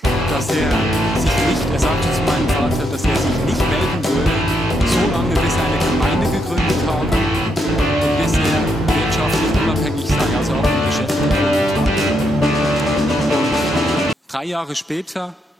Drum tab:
HH |x-x-x-x-x-x-x-x-|x-x-x-x-x-x-x-x-|x-x-x-x-x-x-x-x-|x-x-x-x-x-x-x-x-|
SD |----o----o--o---|----o----o--o---|----o-------o---|----o-------o---|
BD |o-----o----o----|o-----o----o----|o-----o----o----|o-----o----o----|

HH |x-x-x-x-x-x-x-x-|x-x-x-x-x-x-x-x-|x-x-x-x-x-x-x-x-|----------------|
SD |----o-------o---|----o-------o---|----o-------o---|oooooooooooooooo|
BD |o-----o----o----|o-----o----o----|o-----o----o----|----------------|